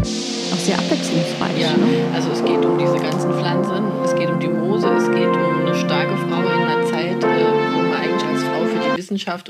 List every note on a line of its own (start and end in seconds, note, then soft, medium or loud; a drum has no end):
0.03 7.19 D3 medium
0.03 2.41 F3 medium
0.03 2.41 A#3 medium
0.03 2.39 C4 medium
0.03 8.96 C4 medium
0.03 2.39 D4 medium
0.03 2.39 F4 medium
0.03 8.96 F4 medium
0.03 0.25 A#4 medium
0.03 2.39 A#4 medium
0.03 downlifter medium
0.33 0.55 C5 medium
0.79 0.89 D5 medium
1.09 1.19 C5 medium
1.53 1.96 A#4 medium
2.43 7.19 F3 medium
2.43 4.81 A3 medium
2.43 4.79 C4 medium
2.43 4.79 D4 medium
2.43 4.79 F4 medium
2.43 2.65 A4 medium
2.43 4.79 A4 medium
2.73 2.95 C5 medium
3.19 3.29 D5 medium
3.49 3.59 C5 medium
3.93 4.15 C5 medium
4.83 7.21 A#3 medium
4.83 7.19 C4 medium
4.83 7.19 D4 medium
4.83 7.19 F4 medium
4.83 5.05 A#4 medium
4.83 7.19 A#4 medium
4.83 riser medium
5.13 5.35 C5 medium
5.59 5.69 D5 medium
5.89 5.99 C5 medium
6.33 6.76 A#4 medium
7.22 8.96 A3 medium
7.22 8.96 C4 medium
7.22 8.96 F4 medium
7.22 7.45 A4 medium
7.22 8.96 A4 medium
7.53 7.75 A4 medium
7.99 8.09 C5 medium
8.29 8.39 A4 medium
8.73 8.95 C5 medium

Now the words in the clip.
auch sehr abwechslungsreich. Ja, ne? also es geht um diese ganzen Pflanzen, es geht um die Moose, es geht um eine starke Frau in einer Zeit, äh, wo man eigentlich als Frau für die Wissenschaft